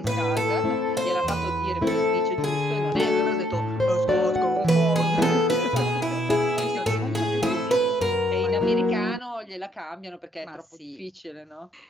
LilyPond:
<<
  \new Staff \with { instrumentName = "Twelve-string acoustic guitar" } { \time 4/4 \key a \minor \tempo 4 = 106 b'8 a'4 c''8 b'4 a'4 | gis'4 a'4. r4. | b'8 gis'8 a'8 b'8 gis'8 e'8 e'8 gis'8 | a'8 gis'8 a'8 b'8 ais'4. r8 | }
  \new Staff \with { instrumentName = "Nylon-string guitar" } { \time 4/4 \key a \minor << { r1 | r2 r8 c''8 d''8 fis''8 | r1 | r1 | } \\ { a,4 <a c' e'>4 e,4 <a c' e'>4 | d4 <a d' fis'>4 a,4 <a d' fis'>4 | e4 <b e' gis'>4 b,4 <b e' gis'>4 | a,4 <a c' e'>4 fis,4 <fis ais e'>4 | } >> }
>>